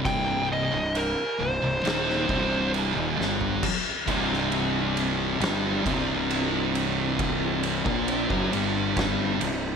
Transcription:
0.00 0.69 C1 loud
0.00 0.71 C2 medium
0.00 0.71 C3 medium
0.05 0.47 G5 loud
0.05 kick loud
0.05 crash medium
0.53 0.97 D#5 medium
0.72 1.14 C1 medium
0.72 1.08 C2 medium
0.95 1.42 A#4 medium
0.95 crash medium
1.40 1.61 C1 medium
1.40 1.61 C2 medium
1.40 2.70 C5 medium
1.63 1.83 C1 medium
1.63 1.84 C2 medium
1.84 2.26 D#1 medium
1.84 2.28 D#2 medium
1.84 2.28 D#3 medium
1.84 snare loud
1.84 crash medium
2.10 snare soft
2.29 2.92 C1 medium
2.29 2.95 C2 loud
2.29 2.95 C3 loud
2.29 kick loud
2.74 crash medium
2.96 3.17 D#1 loud
2.96 3.17 D#2 medium
2.96 3.18 D#3 medium
3.18 3.60 G1 medium
3.18 3.62 G2 medium
3.18 3.62 G3 medium
3.18 snare medium
3.41 floor tom medium
3.63 kick loud
3.63 crash loud
4.07 5.37 C1 medium
4.07 5.40 C2 medium
4.07 5.40 C3 loud
4.07 kick loud
4.07 ride medium
4.33 snare soft
4.52 ride medium
4.97 ride medium
5.40 5.82 G1 loud
5.40 5.84 G2 medium
5.40 5.85 G3 loud
5.40 snare loud
5.40 ride medium
5.85 7.82 C1 medium
5.85 7.84 C2 medium
5.85 7.84 C3 loud
5.85 kick loud
5.85 ride medium
6.30 ride loud
6.75 ride medium
7.19 kick loud
7.19 ride loud
7.63 ride medium
7.85 8.27 A#1 loud
7.85 8.29 A#2 loud
7.85 8.29 A#3 loud
7.85 kick loud
8.08 ride loud
8.29 8.51 F#1 loud
8.29 8.50 F#2 medium
8.29 8.51 F#3 medium
8.29 kick loud
8.51 9.36 G1 loud
8.51 9.39 G2 medium
8.51 9.40 G3 loud
8.51 ride medium
8.97 kick loud
8.97 snare loud
8.97 ride loud
9.40 9.75 C1 medium
9.40 9.75 C2 medium
9.40 ride medium

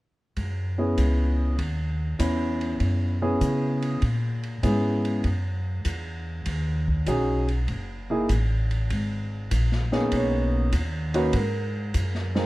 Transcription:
0.37 0.96 F#2 medium
0.37 kick soft
0.37 ride soft
0.78 1.55 B3 soft
0.78 1.55 C#4 soft
0.78 1.55 E4 soft
0.78 1.55 G#4 medium
0.98 1.57 C#2 medium
0.98 kick soft
0.98 hi-hat pedal medium
0.98 ride soft
1.58 2.18 D#2 medium
1.58 kick soft
1.58 ride soft
2.19 2.79 E2 medium
2.19 3.14 B3 soft
2.19 3.14 C#4 soft
2.19 3.14 E4 soft
2.19 3.14 B4 medium
2.19 kick soft
2.19 hi-hat pedal soft
2.19 ride medium
2.61 ride soft
2.80 3.40 F#2 medium
2.80 kick soft
2.80 ride soft
3.22 3.99 B3 medium
3.22 3.98 C#4 medium
3.22 3.99 E4 soft
3.22 3.99 G#4 medium
3.41 4.00 C#3 medium
3.41 kick soft
3.41 hi-hat pedal soft
3.41 ride soft
3.82 ride soft
4.02 4.62 A#2 medium
4.02 kick soft
4.02 ride soft
4.43 ride soft
4.63 5.23 G#2 medium
4.63 5.24 B3 soft
4.63 5.24 C#4 soft
4.63 5.24 E4 soft
4.63 5.25 G#4 medium
4.63 kick soft
4.63 hi-hat pedal soft
4.63 ride soft
5.05 ride soft
5.24 5.84 F#2 medium
5.24 kick soft
5.24 ride soft
5.85 6.45 E2 medium
5.85 kick soft
5.85 hi-hat pedal medium
5.85 ride soft
6.46 7.05 D#2 medium
6.46 kick soft
6.46 ride medium
6.88 kick soft
7.06 7.66 B1 medium
7.06 7.45 C#4 medium
7.06 7.45 D#4 soft
7.06 7.45 F#4 medium
7.06 7.45 G#4 medium
7.06 kick soft
7.06 hi-hat pedal soft
7.06 ride medium
7.48 ride soft
7.68 8.27 F#1 medium
7.68 kick soft
7.68 ride soft
8.10 8.27 A#3 medium
8.10 8.28 D#4 medium
8.10 8.28 E4 medium
8.10 8.28 G#4 medium
8.29 8.88 A1 medium
8.29 kick soft
8.29 hi-hat pedal soft
8.29 ride medium
8.71 ride soft
8.90 9.49 G#1 medium
8.90 kick soft
8.90 ride soft
9.51 10.10 A#1 medium
9.51 kick soft
9.51 hi-hat pedal soft
9.51 ride medium
9.72 snare soft
9.92 10.69 A#3 soft
9.92 10.69 B3 soft
9.92 10.69 C#4 medium
9.92 10.69 D#4 medium
9.92 10.69 G#4 medium
9.92 snare soft
10.12 10.71 B1 medium
10.12 11.12 C#5 medium
10.12 kick soft
10.12 ride medium
10.72 11.32 D#2 medium
10.72 kick soft
10.72 hi-hat pedal soft
10.72 ride medium
11.14 11.32 A#3 medium
11.14 11.32 C#4 medium
11.14 11.32 D#4 medium
11.14 11.32 F#4 medium
11.14 11.34 B4 medium
11.14 ride soft
11.33 11.93 G#2 medium
11.33 12.33 A#4 medium
11.33 kick soft
11.33 ride medium
11.94 12.45 F#2 medium
11.94 kick soft
11.94 hi-hat pedal medium
11.94 ride medium
12.15 snare soft
12.35 12.45 G#3 medium
12.35 12.45 C4 medium
12.35 12.45 D#4 medium
12.35 12.45 A#4 medium
12.35 snare soft

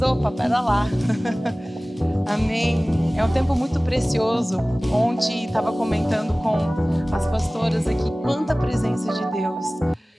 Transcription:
0.05 0.16 B1 medium
0.05 0.89 F#3 medium
0.05 0.89 A3 medium
0.05 0.89 B3 medium
0.05 0.89 D4 medium
0.05 0.89 F#4 medium
0.19 0.28 D2 medium
0.43 0.52 B2 medium
0.54 muted clean electric guitar stroke soft
0.67 0.87 B1 loud
0.67 0.85 A4 medium
0.67 0.85 B4 medium
0.67 0.85 E5 medium
0.91 1.01 B1 medium
0.91 1.97 F#3 medium
0.91 1.98 A3 medium
0.91 1.98 B3 medium
0.91 1.98 D4 medium
0.91 1.98 F#4 medium
1.03 1.14 B2 medium
1.03 muted clean electric guitar stroke soft
1.27 1.46 A4 medium
1.27 1.46 B4 medium
1.27 1.46 E5 loud
1.65 muted clean electric guitar stroke medium
1.76 muted clean electric guitar stroke loud
1.89 muted clean electric guitar stroke soft
2.00 2.11 E2 medium
2.00 2.84 E3 medium
2.00 2.84 G3 medium
2.00 2.84 B3 medium
2.00 2.84 D4 medium
2.00 2.84 F#5 medium
2.14 2.23 G2 medium
2.39 2.47 E1 medium
2.49 muted clean electric guitar stroke soft
2.63 2.82 E2 loud
2.63 2.80 F#4 medium
2.63 2.80 G4 medium
2.63 2.80 D5 loud
2.87 2.96 E2 medium
2.87 3.93 E3 medium
2.87 3.93 G3 medium
2.87 3.93 B3 medium
2.87 3.93 D4 medium
2.87 3.93 F#5 medium
2.98 3.09 E2 medium
2.98 muted clean electric guitar stroke soft
3.12 3.20 E1 soft
3.22 3.56 E1 medium
3.22 3.41 F#4 loud
3.22 3.41 G4 loud
3.22 3.41 A4 loud
3.60 muted clean electric guitar stroke medium
3.71 3.91 E2 medium
3.71 muted clean electric guitar stroke loud
3.85 muted clean electric guitar stroke soft
3.95 4.07 B1 medium
3.95 4.79 F#3 medium
3.95 4.79 A3 medium
3.95 4.79 B3 medium
3.95 4.79 D4 medium
3.95 4.80 F#4 medium
4.09 4.18 D2 medium
4.34 4.42 B2 loud
4.44 muted clean electric guitar stroke soft
4.58 4.77 B1 loud
4.58 4.76 A4 medium
4.58 4.76 B4 medium
4.58 4.76 E5 loud
4.82 4.91 B1 medium
4.82 5.52 F#3 medium
4.82 5.53 A3 medium
4.82 5.53 B3 medium
4.82 5.53 D4 medium
4.82 5.53 F#4 medium
4.93 5.04 B2 medium
4.93 muted clean electric guitar stroke soft
5.17 5.37 A4 loud
5.17 5.37 B4 medium
5.17 5.37 E5 loud
5.55 5.88 F#3 medium
5.55 5.88 A3 medium
5.55 5.88 B3 medium
5.55 5.88 D4 medium
5.55 5.88 F#4 medium
5.55 muted clean electric guitar stroke medium
5.66 muted clean electric guitar stroke loud
5.80 muted clean electric guitar stroke soft
5.90 6.02 E2 medium
5.90 6.74 E3 medium
5.90 6.74 G3 medium
5.90 6.74 B3 medium
5.90 6.74 D4 medium
5.90 6.75 F#5 medium
6.04 6.13 G2 medium
6.29 6.37 E1 medium
6.39 muted clean electric guitar stroke soft
6.53 6.72 E2 loud
6.53 6.71 F#4 medium
6.53 6.71 G4 medium
6.53 6.71 D5 loud
6.64 6.81 B4 medium
6.77 6.86 E2 medium
6.77 7.83 E3 medium
6.77 7.83 G3 medium
6.77 7.83 B3 medium
6.77 7.83 D4 medium
6.77 7.84 F#5 medium
6.88 6.99 E2 medium
6.88 muted clean electric guitar stroke soft
7.02 7.10 E1 soft
7.12 7.46 E1 medium
7.12 7.32 F#4 loud
7.12 7.32 G4 loud
7.12 7.30 B4 medium
7.12 7.32 D5 loud
7.50 muted clean electric guitar stroke medium
7.61 7.81 E2 medium
7.61 muted clean electric guitar stroke loud
7.75 muted clean electric guitar stroke soft
7.85 7.97 B1 loud
7.85 8.69 F#3 medium
7.85 8.69 A3 medium
7.85 8.69 B3 medium
7.85 8.70 D4 medium
7.85 8.70 F#4 medium
7.99 8.08 D2 medium
8.24 8.32 B2 medium
8.24 8.31 A4 medium
8.34 8.43 A4 medium
8.34 muted clean electric guitar stroke soft
8.48 8.67 B1 loud
8.48 8.66 A4 medium
8.48 8.66 B4 medium
8.48 8.66 D5 loud
8.59 8.68 F#4 medium
8.72 8.81 B1 medium
8.72 9.78 F#3 medium
8.72 9.78 A3 medium
8.72 9.78 B3 medium
8.72 9.79 D4 medium
8.72 8.79 F#4 medium
8.72 9.79 F#4 medium
8.83 8.94 B2 medium
8.83 muted clean electric guitar stroke soft
9.07 9.27 A4 loud
9.07 9.27 B4 loud
9.07 9.27 D5 loud
9.07 9.21 E5 medium
9.22 9.32 F#5 medium
9.32 9.78 A5 medium
9.46 muted clean electric guitar stroke medium
9.57 muted clean electric guitar stroke loud
9.70 muted clean electric guitar stroke soft
9.80 9.92 E2 medium
9.80 9.94 E3 medium
9.80 9.94 G3 medium
9.80 9.94 B3 medium
9.80 9.94 D4 medium
9.80 9.94 F#5 medium

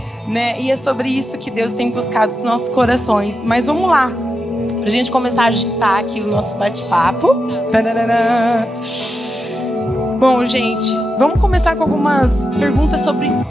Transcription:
0.12 2.73 G#3 medium
0.12 2.73 F#4 medium
0.12 2.73 B4 medium
0.12 closed hi-hat medium
0.30 closed hi-hat medium
0.48 closed hi-hat medium
0.65 closed hi-hat medium
0.74 closed hi-hat soft
0.82 closed hi-hat medium
0.92 closed hi-hat soft
1.00 closed hi-hat medium
1.18 closed hi-hat medium
1.35 closed hi-hat medium
1.44 closed hi-hat soft
1.53 closed hi-hat medium
1.70 closed hi-hat medium
1.88 closed hi-hat medium
2.05 closed hi-hat medium
2.15 closed hi-hat soft
2.23 closed hi-hat medium
2.32 closed hi-hat soft
2.40 closed hi-hat medium
2.58 closed hi-hat medium
2.75 5.71 A#3 medium
2.75 5.71 G#4 medium
2.75 5.71 C#5 medium
2.75 closed hi-hat medium
2.85 closed hi-hat soft
2.93 closed hi-hat medium
3.11 closed hi-hat medium
3.28 closed hi-hat medium
3.46 closed hi-hat medium
3.55 closed hi-hat soft
3.63 closed hi-hat medium
3.73 closed hi-hat soft
3.81 closed hi-hat medium
3.99 closed hi-hat medium
4.16 closed hi-hat medium
4.26 closed hi-hat soft
4.34 closed hi-hat medium
4.51 closed hi-hat medium
4.69 closed hi-hat medium
4.86 closed hi-hat medium
4.96 closed hi-hat soft
5.04 closed hi-hat medium
5.14 closed hi-hat soft
5.22 closed hi-hat medium
5.39 closed hi-hat medium
5.57 closed hi-hat medium
5.66 closed hi-hat soft
5.74 8.52 B3 medium
5.74 8.52 A4 medium
5.74 8.52 D5 medium
5.74 closed hi-hat medium
5.91 closed hi-hat medium
6.09 closed hi-hat medium
6.27 closed hi-hat medium
6.36 closed hi-hat soft
6.44 closed hi-hat medium
6.54 closed hi-hat soft
6.62 closed hi-hat medium
6.79 closed hi-hat medium
6.97 closed hi-hat medium
7.07 closed hi-hat soft
7.15 closed hi-hat medium
7.32 closed hi-hat medium
7.50 closed hi-hat medium
7.67 closed hi-hat medium
7.77 closed hi-hat soft
7.85 closed hi-hat medium
7.94 closed hi-hat soft
8.02 closed hi-hat medium
8.20 closed hi-hat medium
8.37 closed hi-hat medium
8.46 closed hi-hat soft
8.54 11.32 A3 medium
8.54 11.32 F#4 medium
8.54 11.32 E5 medium
8.54 closed hi-hat medium
8.72 closed hi-hat medium
8.90 closed hi-hat medium
9.07 closed hi-hat medium
9.17 closed hi-hat soft
9.25 closed hi-hat medium
9.34 closed hi-hat soft
9.42 closed hi-hat medium
9.60 closed hi-hat medium
9.78 closed hi-hat medium
9.87 closed hi-hat soft
9.95 closed hi-hat medium
10.12 closed hi-hat medium
10.30 closed hi-hat medium
10.47 closed hi-hat medium
10.57 closed hi-hat soft
10.65 closed hi-hat medium
10.74 closed hi-hat soft
10.83 closed hi-hat medium
11.00 closed hi-hat medium
11.18 closed hi-hat medium
11.27 closed hi-hat soft
11.35 13.43 B3 medium
11.35 13.43 G#4 medium
11.35 13.43 F#5 medium
11.35 kick loud
11.35 closed hi-hat medium
11.53 kick medium
11.53 closed hi-hat medium
11.70 closed hi-hat medium
11.86 12.54 F#3 medium
11.86 12.55 G#3 medium
11.86 12.56 B3 medium
11.86 12.57 D#4 medium
11.86 closed hi-hat medium
11.91 12.58 G#4 loud
11.97 closed hi-hat soft
12.05 closed hi-hat medium
12.15 closed hi-hat soft
12.23 kick loud
12.23 closed hi-hat medium
12.40 closed hi-hat medium
12.55 13.25 F#3 medium
12.55 13.26 G#3 medium
12.55 13.26 B3 medium
12.55 closed hi-hat medium
12.60 13.27 D#4 medium
12.60 13.28 G#4 loud
12.68 closed hi-hat soft
12.76 kick loud
12.76 closed hi-hat medium
12.93 closed hi-hat medium
13.11 closed hi-hat medium
13.27 13.43 F#3 medium
13.27 13.43 G#3 medium
13.27 13.43 B3 medium
13.27 13.43 D#4 medium
13.27 13.43 G#4 medium
13.27 closed hi-hat medium
13.38 closed hi-hat soft

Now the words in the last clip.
né? E é sobre isso que Deus tem buscado os nossos corações. Mas vamos lá, para a gente começar a agitar aqui o nosso bate-papo. Bom, gente, vamos começar com algumas perguntas sobre